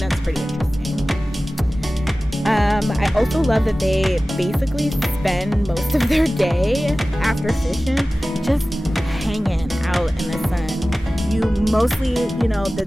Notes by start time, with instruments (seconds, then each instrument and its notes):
Already playing: analog synth bass B1, tine electric piano D3 F#3 A3 C#4
0.11 kick, clap
0.24 analog synth bass B1, closed hi-hat
0.36 tine electric piano D3 F#3 A3 D4, hollow-body jazz guitar B3 G#4, open hi-hat
0.49 closed hi-hat
0.60 kick
0.74 closed hi-hat
0.85 tine electric piano D3 F#3 A3 C#4, open hi-hat
0.98 analog synth bass F#1, closed hi-hat
1.10 hollow-body jazz guitar D4 F#4, kick, clap
1.34 analog synth bass F#1, open hi-hat
1.47 closed hi-hat
1.58 analog synth bass B1, tine electric piano D3 F#3 A3 B3, kick
1.72 closed hi-hat
1.83 analog synth bass B1, hollow-body jazz guitar D4 F#4, open hi-hat
1.97 closed hi-hat
2.08 kick, clap
2.21 analog synth bass B1, closed hi-hat
2.32 tine electric piano D3 F#3 A3 C#4, open hi-hat
2.46 hollow-body jazz guitar D4 F#4, closed hi-hat
2.57 analog synth bass B1, kick
2.70 closed hi-hat
2.81 tine electric piano D3 F#3 A3 D4, open hi-hat
2.95 analog synth bass B1, closed hi-hat
3.06 kick, clap
3.19 hollow-body jazz guitar F#4 A4
3.31 tine electric piano D3 F#3 A3 D4, open hi-hat
3.44 closed hi-hat
3.55 analog synth bass B1, tine electric piano D3 F#3 A3, hollow-body jazz guitar D4 F#4, kick
3.69 closed hi-hat
3.80 analog synth bass B1, open hi-hat
3.93 closed hi-hat
4.05 kick, clap
4.18 analog synth bass B1, closed hi-hat
4.29 tine electric piano D3 F#3 A3 D4, hollow-body jazz guitar C#4 E4, open hi-hat
4.42 closed hi-hat
4.54 kick
4.67 closed hi-hat
4.78 tine electric piano D3 F#3 A3 C#4, open hi-hat
4.92 analog synth bass F#1, closed hi-hat
5.03 hollow-body jazz guitar B3 D4, kick, clap
5.28 analog synth bass F#1, open hi-hat
5.41 closed hi-hat
5.52 analog synth bass B1, tine electric piano D3 F#3 A3 B3, kick
5.65 closed hi-hat
5.77 analog synth bass B1, hollow-body jazz guitar B3 D4, open hi-hat
5.90 closed hi-hat
6.01 kick, clap
6.14 analog synth bass B1, closed hi-hat
6.26 tine electric piano D3 F#3 A3 C#4, open hi-hat
6.39 hollow-body jazz guitar B3 D4, closed hi-hat
6.51 kick
6.64 closed hi-hat
6.75 tine electric piano D3 F#3 A3 D4, open hi-hat
6.88 analog synth bass A1, closed hi-hat
7.00 kick, clap
7.13 analog synth bass F#1, hollow-body jazz guitar B3 G#4
7.24 analog synth bass B1, tine electric piano D3 F#3 A3 D4, open hi-hat
7.37 closed hi-hat
7.49 analog synth bass C#2, tine electric piano E3, hollow-body jazz guitar C#4 E4, kick, crash
7.62 closed hi-hat, high conga
7.73 analog synth bass C#2, open hi-hat
7.87 closed hi-hat
7.98 kick, clap
8.11 analog synth bass C#2, closed hi-hat
8.22 tine electric piano E3 G#3 B3 E4, hollow-body jazz guitar B3 D#4, open hi-hat
8.35 closed hi-hat, high conga, low conga
8.47 kick
8.61 closed hi-hat
8.71 tine electric piano E3 G#3 B3 D#4, open hi-hat
8.85 analog synth bass G#1, closed hi-hat, low conga
8.96 hollow-body jazz guitar E3 C#4, kick, clap
9.21 analog synth bass G#1, open hi-hat
9.34 closed hi-hat
9.45 analog synth bass C#2, tine electric piano E3 G#3 C#4, kick
9.58 closed hi-hat, high conga
9.70 analog synth bass C#2, hollow-body jazz guitar E3 C#4, open hi-hat
9.83 closed hi-hat
9.95 kick, clap
10.08 analog synth bass C#2, closed hi-hat
10.19 tine electric piano E3 G#3 B3 D#4, open hi-hat
10.33 hollow-body jazz guitar E3 C#4, closed hi-hat, high conga, low conga
10.44 analog synth bass C#2, kick
10.57 closed hi-hat
10.68 tine electric piano E3 G#3 B3 E4, open hi-hat
10.82 analog synth bass C#2, closed hi-hat
10.93 kick, clap
11.06 hollow-body jazz guitar C#4 E4, low conga
11.18 tine electric piano E3 G#3 B3 E4, open hi-hat
11.31 closed hi-hat
11.42 analog synth bass C#2, tine electric piano E3 G#3 B3 D#4, hollow-body jazz guitar G#4 B4, kick
11.55 closed hi-hat, high conga
11.67 analog synth bass C#2, open hi-hat
11.80 closed hi-hat
11.91 kick, clap
12.05 analog synth bass C#2, closed hi-hat
12.16 tine electric piano E3 G#3 B3 E4, hollow-body jazz guitar E4 G#4, open hi-hat
12.29 closed hi-hat, high conga, low conga
12.41 kick
12.54 closed hi-hat
12.65 tine electric piano E3 G#3 B3 D#4, open hi-hat